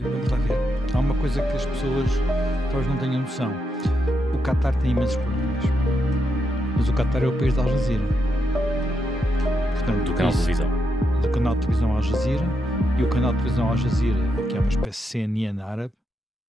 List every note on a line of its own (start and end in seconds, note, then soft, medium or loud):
0.00 0.24 C3 medium
0.00 0.24 G3 medium
0.00 0.24 A#3 medium
0.00 0.24 D4 medium
0.00 3.81 D#4 medium
0.05 0.26 A#4 medium
0.27 0.92 F1 loud
0.27 3.82 F3 medium
0.27 3.82 C4 medium
0.27 3.82 G4 medium
0.27 3.82 G#4 medium
0.50 0.71 C5 medium
0.94 1.52 F1 loud
1.39 1.60 D5 medium
1.50 1.80 D#1 loud
1.78 2.05 F1 loud
2.06 2.92 F1 loud
2.29 2.50 D#5 medium
3.85 4.50 C2 loud
3.85 7.40 C3 medium
3.85 7.40 G3 medium
3.85 7.40 A#3 medium
3.85 7.40 D4 medium
3.85 14.56 D#4 loud
4.07 4.29 A#4 medium
4.52 5.60 C2 loud
4.97 5.19 C5 medium
5.64 6.72 C2 loud
5.86 6.08 A#4 medium
6.76 7.19 A#1 loud
7.21 7.42 A#4 medium
7.43 8.08 F1 loud
7.43 10.98 F3 medium
7.43 10.98 C4 medium
7.43 10.98 G4 medium
7.43 10.98 G#4 medium
7.66 7.87 C5 medium
8.11 8.68 F1 loud
8.55 8.77 D5 medium
8.67 8.96 D#1 loud
8.95 9.21 F1 loud
9.23 10.31 F1 loud
9.45 9.66 D#5 medium
10.35 10.99 F1 loud
11.02 11.66 C2 loud
11.02 14.56 C3 medium
11.02 14.56 G3 medium
11.02 14.56 A#3 medium
11.02 14.56 D4 medium
11.24 11.45 A#4 medium
11.69 12.77 C2 loud
12.14 12.35 C5 medium
12.81 13.89 C2 loud
13.03 13.24 A#4 medium
13.93 14.36 A#1 loud
14.38 14.59 A#4 medium
14.60 14.85 F1 loud
14.60 14.85 F3 medium
14.60 14.85 C4 medium
14.60 14.85 D#4 medium
14.60 14.85 G4 medium
14.60 14.85 G#4 medium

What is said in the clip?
Vamos lá ver. Há uma coisa que as pessoas talvez não tenham noção. O Qatar tem imensos problemas. Mas o Qatar é o país da Al Jazeera. Portanto, do canal de televisão. Do canal de televisão Al Jazeera e o canal de televisão Al Jazeera, que é uma espécie de CNN árabe,